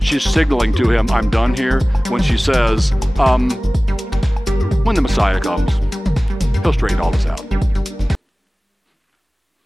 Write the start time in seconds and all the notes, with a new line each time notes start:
Already playing: A#3 C5
0.01 G1, closed hi-hat, cabasa
0.12 closed hi-hat, tambourine, cabasa
0.25 G1 G3, snare, cabasa
0.36 kick, snare, tambourine, cabasa
0.50 G3, cabasa
0.60 G1, snare, closed hi-hat, tambourine, cabasa, high woodblock
0.73 G2, high tom, cabasa
0.84 G3, kick, mid tom, tambourine, cabasa
0.98 G1, cabasa
1.07 G1 G3, closed hi-hat, tambourine, cabasa
1.22 G1, cabasa
1.33 kick, snare, tambourine, cabasa
1.46 G1 G3, cabasa
1.57 closed hi-hat, tambourine, cabasa
1.70 G1 G3, cabasa
1.80 kick, tambourine, cabasa
1.95 G1, cabasa, high woodblock
2.05 G3, closed hi-hat, tambourine, cabasa
2.19 G1 G3, closed hi-hat, mid tom, cabasa
2.29 G3, kick, snare, tambourine, cabasa
2.43 G2, cabasa
2.54 G1, snare, closed hi-hat, mid tom, tambourine, cabasa
2.67 F1 F3, closed hi-hat, cabasa
2.77 A#4, kick, mid tom, tambourine, cabasa
2.91 G1 G3, cabasa
3.02 G1, snare, closed hi-hat, tambourine, cabasa, high woodblock
3.16 G1, snare, cabasa
3.26 G3, kick, snare, tambourine, cabasa
3.39 G1, cabasa
3.50 G3, closed hi-hat, tambourine, cabasa
3.63 G1, cabasa
3.74 kick, tambourine, cabasa
3.87 G1 G3, closed hi-hat, cabasa
3.98 closed hi-hat, tambourine, cabasa
4.12 G1 G3, snare, cabasa
4.23 kick, snare, tambourine, cabasa
4.36 cabasa, high woodblock
4.46 G1 G3 G4, snare, closed hi-hat, tambourine, cabasa
4.60 G2, high tom, cabasa
4.71 G3, kick, mid tom, tambourine, cabasa
4.85 G1, cabasa
4.95 G1, closed hi-hat, tambourine, cabasa
5.09 G1 G3, cabasa
5.20 kick, snare, tambourine, cabasa
5.33 G1 G3, cabasa
5.44 D4, closed hi-hat, tambourine, cabasa
5.57 G1 D4, cabasa
5.68 G3, kick, tambourine, cabasa, high woodblock
5.82 G1, cabasa
5.92 G3, closed hi-hat, tambourine, cabasa
6.05 G1, closed hi-hat, mid tom, cabasa
6.16 kick, snare, tambourine, cabasa
6.30 G3, cabasa
6.41 G1, snare, closed hi-hat, mid tom, tambourine, cabasa
6.54 G2 G3, closed hi-hat, cabasa
6.64 D4, kick, mid tom, tambourine, cabasa
6.78 G1, cabasa
6.89 G1 G3, snare, closed hi-hat, tambourine, cabasa
7.03 G1, snare, cabasa, high woodblock
7.13 G3, kick, snare, tambourine, cabasa
7.27 G1, cabasa
7.37 closed hi-hat, tambourine, cabasa
7.51 G1 G3, cabasa
7.62 kick, tambourine, cabasa
7.75 G1 G3, closed hi-hat, cabasa
7.86 closed hi-hat, tambourine, cabasa
7.99 G1, snare, cabasa
8.10 G3, kick, snare, tambourine, cabasa